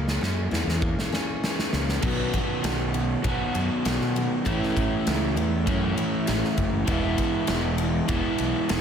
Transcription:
0.00 0.17 C#2 medium
0.00 1.13 F#2 medium
0.00 0.80 A#3 medium
0.08 snare medium
0.21 0.47 F#2 loud
0.21 1.11 C#4 medium
0.21 snare medium
0.51 0.65 E2 medium
0.51 1.42 E3 medium
0.51 snare medium
0.67 0.93 E2 medium
0.67 snare medium
0.81 1.72 A#3 medium
0.81 kick loud
0.99 snare medium
1.12 2.04 C#4 medium
1.12 snare medium
1.44 2.04 E3 medium
1.44 snare medium
1.59 snare medium
1.73 1.99 C#2 medium
1.73 2.04 A#3 medium
1.73 snare loud
1.89 snare medium
2.02 2.29 B1 medium
2.02 3.22 B2 medium
2.02 2.32 B2 medium
2.02 3.23 D#3 medium
2.02 3.24 F#3 medium
2.02 2.33 F#3 medium
2.02 3.23 B3 medium
2.02 2.33 B3 medium
2.02 3.25 F#4 loud
2.02 kick loud
2.02 crash loud
2.34 2.62 B2 medium
2.34 2.62 F#3 medium
2.34 kick medium
2.34 ride medium
2.64 3.15 B1 medium
2.64 2.92 B2 medium
2.64 2.92 F#3 medium
2.64 snare loud
2.64 ride medium
2.94 3.22 B2 medium
2.94 3.22 F#3 medium
2.94 ride medium
3.23 3.37 B1 medium
3.23 4.43 B2 medium
3.23 3.52 B2 medium
3.23 4.44 D#3 medium
3.23 3.52 F#3 medium
3.23 4.46 F#3 medium
3.23 4.45 B3 medium
3.23 4.47 F#4 medium
3.23 kick loud
3.23 ride medium
3.54 3.68 F#2 medium
3.54 3.82 B2 medium
3.54 3.82 F#3 medium
3.54 ride medium
3.85 3.98 B1 medium
3.85 4.13 B2 medium
3.85 4.13 F#3 medium
3.85 snare loud
3.85 ride medium
4.01 4.26 B2 medium
4.01 snare soft
4.16 4.43 B2 medium
4.16 4.44 F#3 medium
4.16 ride medium
4.45 4.59 A1 loud
4.45 4.74 A2 medium
4.45 5.65 A2 medium
4.45 4.74 E3 medium
4.45 5.66 E3 medium
4.45 5.66 A3 loud
4.45 4.75 A3 loud
4.45 5.66 C#4 medium
4.45 5.68 E4 medium
4.45 kick loud
4.45 ride medium
4.63 snare soft
4.76 4.89 A1 medium
4.76 5.04 A2 medium
4.76 5.04 E3 medium
4.76 kick medium
4.76 ride medium
5.07 5.38 C#2 medium
5.07 5.34 A2 medium
5.07 5.34 E3 medium
5.07 snare loud
5.07 ride medium
5.36 5.67 E2 medium
5.36 5.64 A2 medium
5.36 5.64 E3 medium
5.36 ride medium
5.66 5.92 F#2 loud
5.66 6.86 A2 medium
5.66 5.94 A2 medium
5.66 6.85 E3 medium
5.66 5.95 E3 medium
5.66 6.86 A3 medium
5.66 6.87 C#4 medium
5.66 6.88 E4 medium
5.66 kick loud
5.66 ride medium
5.97 6.25 A2 medium
5.97 6.25 E3 medium
5.97 ride medium
6.27 6.41 A1 loud
6.27 6.56 A2 medium
6.27 6.56 E3 medium
6.27 snare loud
6.27 ride medium
6.44 snare soft
6.57 6.83 F#1 medium
6.57 6.86 A2 medium
6.57 6.86 E3 medium
6.57 kick medium
6.57 ride medium
6.85 7.13 E1 loud
6.85 8.07 E3 medium
6.85 8.08 G#3 medium
6.85 8.09 B3 medium
6.85 8.09 E4 loud
6.85 kick loud
6.85 ride medium
7.18 kick medium
7.18 ride medium
7.47 8.00 E1 loud
7.47 snare loud
7.47 ride medium
7.78 ride medium
8.08 8.22 E1 loud
8.08 8.81 E3 medium
8.08 8.81 G#3 medium
8.08 8.81 B3 medium
8.08 8.81 E4 medium
8.08 kick loud
8.08 ride medium
8.38 8.53 B1 medium
8.38 ride medium
8.69 8.81 E1 loud
8.69 snare loud
8.69 ride medium

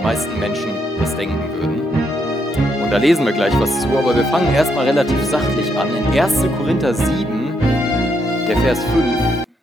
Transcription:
0.00 0.11 D#2 medium
0.00 0.16 D#2 medium
0.00 2.52 A#2 medium
0.00 0.11 D#3 medium
0.00 2.52 A#3 medium
0.00 2.56 D#4 medium
0.00 1.61 D#5 medium
0.00 1.59 D#5 medium
0.05 0.34 A#3 medium
0.05 2.57 G4 medium
0.05 2.53 G4 medium
0.35 0.47 D#2 soft
0.35 0.43 D#2 soft
0.35 0.43 D#3 soft
0.35 0.44 G#3 soft
0.98 1.10 D#2 medium
0.98 1.06 D#2 medium
0.98 1.07 D#3 medium
0.98 1.28 A#3 medium
1.29 1.37 D#2 soft
1.29 1.42 D#2 soft
1.29 1.38 D#3 soft
1.29 1.39 G#3 soft
1.60 1.73 D#2 soft
1.60 1.69 D#2 soft
1.60 1.69 D#3 soft
1.60 1.70 A#3 soft
1.91 2.04 D#2 medium
1.91 2.01 D#2 medium
1.91 2.02 D#3 medium
1.91 2.23 A#3 medium
1.91 2.52 D#5 medium
2.55 2.68 C#2 medium
2.55 2.64 C#2 medium
2.55 2.65 C#3 medium
2.55 5.05 C#3 medium
2.55 5.05 G#3 medium
2.55 7.58 G#3 medium
2.55 2.86 C#4 medium
2.55 5.72 F4 medium
2.55 7.58 G#4 medium
2.55 3.17 F5 medium
2.55 3.18 F5 medium
2.86 2.99 C#2 soft
2.86 2.95 C#2 soft
2.86 2.96 C#3 soft
2.86 2.97 C4 soft
3.18 3.50 F5 medium
3.18 3.51 F5 medium
3.48 3.63 C#2 medium
3.48 3.59 C#2 medium
3.48 3.58 C#3 medium
3.48 3.80 C#4 medium
3.48 3.66 A#5 medium
3.48 3.67 A#5 medium
3.65 3.82 G#5 medium
3.79 3.90 C#2 soft
3.79 3.95 C#2 soft
3.79 3.90 C#3 soft
3.79 3.91 C4 soft
3.79 4.44 G5 medium
3.79 4.45 G5 medium
4.13 4.26 C#2 soft
4.13 4.22 C#2 soft
4.13 4.22 C#3 soft
4.13 4.23 C#4 medium
4.43 4.58 C#2 medium
4.43 4.53 C#2 medium
4.43 4.54 C#3 medium
4.43 4.75 C#4 medium
4.43 5.08 F5 medium
4.43 5.09 F5 medium
5.07 5.21 C2 medium
5.07 5.17 C2 medium
5.07 5.16 C3 medium
5.07 7.45 C3 medium
5.07 7.62 D#3 medium
5.07 5.38 D#4 medium
5.07 6.63 D#5 medium
5.40 5.53 C2 soft
5.40 5.48 C2 soft
5.40 5.48 C3 soft
5.40 5.49 C#5 soft
5.72 9.44 D#4 medium
6.03 6.11 C2 medium
6.03 6.16 C2 medium
6.03 6.12 C3 medium
6.03 6.33 D#4 medium
6.34 6.42 C2 soft
6.34 6.48 C2 soft
6.34 6.44 C3 medium
6.34 6.44 C#5 medium
6.67 6.79 C2 soft
6.67 6.75 C2 medium
6.67 6.75 C3 soft
6.67 6.76 D#4 medium
6.98 7.06 C2 medium
6.98 7.11 C2 medium
6.98 7.06 C3 medium
6.98 7.28 D#4 medium
7.60 7.69 A#1 medium
7.60 7.74 A#1 medium
7.60 8.52 A#2 medium
7.60 9.44 A#2 medium
7.60 7.70 A#2 medium
7.60 9.44 F3 medium
7.60 9.44 A#3 medium
7.60 7.91 C4 medium
7.60 9.44 F4 medium
7.60 8.20 F5 medium
7.60 8.21 F5 medium
7.92 8.00 A#1 medium
7.92 8.06 A#1 soft
7.92 8.01 A#2 medium
7.92 8.01 A#3 soft
8.23 8.55 F5 medium
8.23 8.56 F5 medium
8.54 8.63 A#1 medium
8.54 8.68 A#1 medium
8.54 8.64 A#2 medium
8.54 8.85 C4 medium
8.54 8.71 A#5 medium
8.54 8.72 A#5 medium
8.72 8.87 G#5 medium
8.72 8.88 G#5 medium
8.87 8.95 A#1 medium
8.87 9.01 A#1 medium
8.87 8.96 A#2 medium
8.87 8.95 A#3 medium
8.87 9.44 G5 medium
9.18 9.27 A#1 medium
9.18 9.32 A#1 medium
9.18 9.28 A#2 medium
9.18 9.26 C4 soft

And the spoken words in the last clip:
meisten Menschen das denken würden. Und da lesen wir gleich was zu, aber wir fangen erstmal relativ sachlich an. In 1. Korinther 7, der Vers 5,